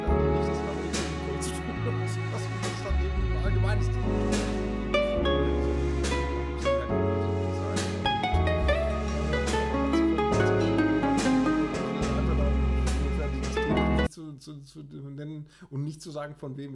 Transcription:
Already playing: E3 A3 B3 G#4
0.07 D2 F#3 A3 C#4 E4 F#4 G#4, brush sweep
0.93 snare, hi-hat pedal
1.76 A1, brush sweep
2.62 snare, hi-hat pedal
2.89 C#2
3.17 A1
3.45 G#1 B2 B3, brush sweep
4.02 F#3 G#3 B3 D4
4.07 G#4
4.32 snare, hi-hat pedal
4.94 D5
5.13 C#2 F3 B3
5.17 C#3 C#4 F4, brush sweep
5.21 D4 G#4
5.25 C#5
6.03 snare, hi-hat pedal
6.11 B4
6.61 snare
6.65 C#5
6.88 F#2 F#3 A3 C#4 E4 G#4, brush sweep
7.76 snare, hi-hat pedal
8.05 G#2 G#5
8.23 F#5
8.31 E2 A3 D#4 F#4
8.47 D#5
8.61 C#2, brush sweep
8.68 E5
8.90 D#5
9.08 C#5
9.33 B4
9.46 snare, hi-hat pedal
9.53 A4
9.74 C#4
9.93 E4
10.18 G#4
10.29 G#1 F#3 A3 C4 D#4 G#4, brush sweep, snare
10.40 F#4
10.61 E4
10.78 D#4
11.03 C#4
11.17 snare, hi-hat pedal
11.25 C4
11.46 D#4
11.72 A3 C4 F#4, muted upright bass stroke, snare
12.01 C2, brush sweep, snare
12.86 snare, hi-hat pedal
13.43 snare
13.57 A4
13.69 C#2 E3 G#3 B3 D#4 F#4, brush sweep
13.77 G#4
13.99 B4

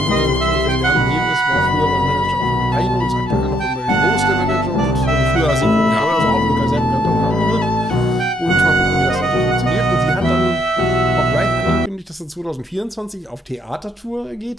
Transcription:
Already playing: C6
0.06 C2 C3 E3 G3 C4
0.10 G4 D#5
0.40 E5
0.68 G5
0.84 F#5
0.95 B1 B2 D#3 F#3 B3 F#4 B5
1.51 F#1 F#2 D#3 F#3 B3 F#4
2.40 B1 B2 D#3 F#3 B3
2.44 F#4
2.72 A5
3.00 B5
3.30 C2 C3 D3 G3 C4 G4 A5
3.60 G5
3.88 G1 G2 D3 G3 C4 G4 F#5
4.48 E5
4.73 C2 C3 D3 G3 C4
4.78 G4 D5
5.04 E5 G5
5.35 F#5
5.48 E5
5.61 A1 A2 E3 A3 C4 A4 B5
6.17 E1 E2 E3 A3 C4 A4
6.77 A5
7.03 A1 A2 E3 A3 C4
7.07 A4
7.34 B5
7.62 A5
7.90 B1 B2 D#3 F#3 B3 F#4 F#5
8.19 G5
8.46 F#1 F#2 D#3 F#3 B3 F#5
8.50 F#4
9.09 D#5
9.14 C5
9.22 D#5
9.32 B1 B2 D#3 F#3 B3
9.37 F#4
9.51 F#5
9.66 D#5
10.08 F#5
10.20 E2 E3 G3 B3 F#4 G5
10.24 E5
10.76 B1 B2 E3 G3 B3 F#5
10.80 F#4
11.37 G5
11.65 E2 E3 G3 B3 F#4

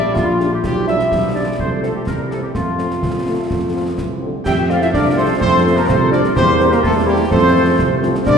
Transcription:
Already playing: G3 D5
0.15 A#1 F4, concert bass drum, snare
0.40 G3 D4, snare
0.52 G4
0.63 B1 F3 G3 G4, concert bass drum, snare, crash
0.87 F3 G3 D4 E5, snare
1.00 snare
1.11 B1, concert bass drum, snare
1.35 F3 G3 D4 D5
1.59 C2 F3 A3 C5, concert bass drum
1.82 F3 A3 C4 A4, snare
1.94 G4
2.06 C2 E3 G3 A#4, concert bass drum, snare
2.30 E3 G3 C4 A4, snare
2.43 G4
2.54 F2 F3 A3 F4, concert bass drum, snare
2.79 F3 A3 C4, snare
2.91 snare
3.03 C2 C3, concert bass drum, snare
3.26 F3 A3 C4
3.51 F2, concert bass drum, snare
3.73 F3 A3 C4
3.98 C2 E3, concert bass drum, snare
4.21 D3 F3 A3 C4
4.45 F2 F3 A3 G4 E5 G5, concert bass drum, snare, crash
4.69 F3 A3 C4 F4 D5 F5, snare
4.81 E4 C5 E5, snare
4.92 C2 D4 A#4 D5, concert bass drum, snare
5.16 F3 A3 C4 A4 C5
5.39 F2 C4 A4 C5, concert bass drum, snare
5.65 F3 A3 C4
5.76 A#3 G4 A#4
5.87 C2 C4 A4 C5, concert bass drum, snare
6.11 F3 A3 C4 D4 A#4 D5, snare
6.24 snare
6.34 E2 G3 A#3 C4 G4 C5, concert bass drum, snare
6.60 G3 A#3 C4, snare
6.71 A#3 G4 A#4, snare
6.82 E2 A3 F4 A4, concert bass drum, snare
7.06 G3 A#3 C4 E4 G4
7.29 F2 F3 A3 C4 A4 C5, concert bass drum, snare
7.55 F3 A3 C4
7.79 C2, concert bass drum, snare
8.02 F3 A3 C4, snare
8.15 snare
8.26 C2 E3 G3 D4 A#4 D5, concert bass drum, snare, crash

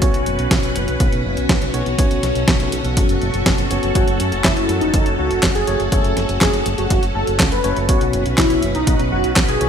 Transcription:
Already playing: C#4 F#4
0.02 B1 B2 B3 C#4 F#4 B4 C#5, kick, closed hi-hat
0.14 B1, closed hi-hat
0.26 F#1, closed hi-hat
0.39 B1, closed hi-hat
0.51 B1, kick, snare, closed hi-hat
0.63 B1, closed hi-hat
0.76 F#1, closed hi-hat
0.88 B1, closed hi-hat
1.00 B1, kick, closed hi-hat
1.12 B1, closed hi-hat
1.25 F#1
1.37 B1, closed hi-hat
1.49 B1, kick, snare, closed hi-hat
1.62 B1, closed hi-hat
1.74 B1 B2 B3 C#4 F#4 C#5, closed hi-hat
1.86 B1, closed hi-hat
1.99 B1 B2 B3 C#4 F#4 A4 C#5, kick, closed hi-hat
2.11 B1, closed hi-hat
2.23 B1, snare, closed hi-hat
2.35 B1, closed hi-hat
2.48 B1, kick, snare, closed hi-hat
2.60 B1, closed hi-hat
2.72 B1, closed hi-hat
2.85 B1, closed hi-hat
2.97 F#1, kick, closed hi-hat
3.09 F#1, closed hi-hat
3.21 F#1, closed hi-hat
3.34 F#1, closed hi-hat
3.46 F#1, kick, snare, closed hi-hat
3.58 F#1, closed hi-hat
3.71 F#1 B3 C#4 F#4 C#5, closed hi-hat
3.83 F#1, closed hi-hat
3.95 F#1 A3 C#4 F#4 C#5, kick, closed hi-hat
4.08 F#1, closed hi-hat
4.20 F#2, closed hi-hat
4.32 F#1, closed hi-hat
4.44 F#1 E4, kick, snare, clap, closed hi-hat
4.57 F#1, closed hi-hat
4.69 F#2, closed hi-hat
4.81 F#1 D#4, closed hi-hat
4.94 F#1, kick, closed hi-hat
5.06 F#1, closed hi-hat
5.18 C#2 F#4
5.31 F#1, closed hi-hat
5.43 F#1, kick, snare, clap, closed hi-hat
5.55 F#1 G#4, closed hi-hat
5.67 F#1 A3 C#4 F#4 C#5, closed hi-hat
5.80 F#1, closed hi-hat
5.92 F#1 A3 C#4 F#4 A4 C#5, kick, closed hi-hat
6.04 F#1, closed hi-hat
6.17 F#1, snare, closed hi-hat
6.29 F#1, closed hi-hat
6.41 F#1 G#4, kick, snare, clap, closed hi-hat
6.54 F#1, closed hi-hat
6.66 F#1, closed hi-hat
6.78 F#1 F#4, closed hi-hat
6.90 F#1, kick, closed hi-hat
7.03 F#1, closed hi-hat
7.15 F#1 A4
7.27 F#1, closed hi-hat
7.40 C#2, kick, snare, clap, closed hi-hat
7.52 F#1 B4, closed hi-hat
7.64 F#1 A3 C#4 F#4 C#5, closed hi-hat
7.77 F#1, closed hi-hat
7.89 B1 B2 B3 C#4 F#4 B4 C#5, kick, closed hi-hat
8.01 B1, closed hi-hat
8.13 F#1, closed hi-hat
8.26 B1, closed hi-hat
8.38 B1 E4, kick, snare, clap, closed hi-hat
8.50 B1, closed hi-hat
8.63 F#1, closed hi-hat
8.75 B1 D#4, closed hi-hat
8.87 B1, kick, closed hi-hat
8.99 B1, closed hi-hat
9.12 F#1 F#4
9.24 B1, closed hi-hat
9.36 B1, kick, snare, clap, closed hi-hat
9.49 B1 G#4, closed hi-hat
9.61 B1 E3 B3 C#4 F#4 C#5, closed hi-hat

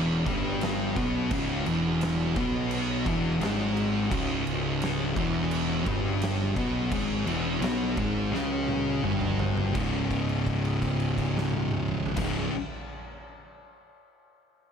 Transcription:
Already playing: E1 E2 E3 C#4 F#4 D#5
0.26 G1 G2 G3, kick, crash
0.61 snare, crash
0.96 B1 B2 B3, kick, crash
1.31 C#1 C#2 C#3, kick, crash
1.66 E1 E2 E3, crash
2.01 snare, crash
2.36 B1 B2 B3, kick, crash
2.71 crash
3.06 E1 E2 E3, kick, crash
3.40 G#1 G#2 G#3, snare, crash
3.77 crash
4.10 C#1 C#2 C#3, kick, crash
4.47 crash
4.82 snare, crash
5.15 E1 E2 E3, kick, crash
5.51 crash
5.86 G1 G2 G3, kick, crash
6.22 snare, crash
6.55 B1 B2 B3, kick, crash
6.91 G#1 G#2 G#3, kick, crash
7.25 E1 E2 E3, crash
7.61 B1 B2 B3, snare, crash
7.97 G#1 G#2 G#3, kick, crash
8.32 C#2 C#3 C#4, snare
8.68 high tom
9.03 G1 G2 G3, mid tom
9.21 mid tom
9.39 floor tom
9.57 floor tom
9.74 C#1 C#2 G#2 C#4 G#4 D#5, kick, crash
9.78 C#3
10.11 kick, crash
10.29 crash
10.47 kick, crash
10.65 crash
10.82 kick, crash
11.00 crash
11.18 kick, crash
11.38 snare
11.53 high tom
11.71 mid tom
11.88 mid tom
12.06 floor tom
12.16 C#1 C#2 G#2, kick, snare, crash
12.21 C#3

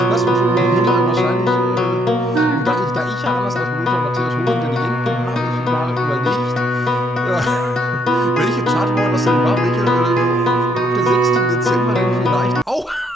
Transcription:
Already playing: B2 F#3 B3 F4 F#4
0.27 B3
0.57 F#3
0.87 B3
1.17 F#3
1.47 B3
1.77 F#3
2.07 A#3
2.35 D#4 F#4
2.66 B2 B3
2.96 F#4
3.26 B3
3.56 F#4
3.86 B3
4.16 F#4
4.47 A#3
4.76 F#4
5.06 A#3
5.36 D#4
5.66 B3
5.96 F#4
6.26 B3
6.56 F#4
6.87 B3
7.16 F#4
7.46 B3
7.76 F#4
8.06 B2 B3 F4
8.36 G#4
8.66 B3 D#4
8.97 G#4
9.27 B3
9.56 F4 G#4
9.87 B3
10.16 G#4
10.46 B3
10.74 B2 D#4 F#4
11.06 B3
11.36 F#4
11.64 B3 F4
11.95 F#3
12.26 B3
12.55 D#4 F#4

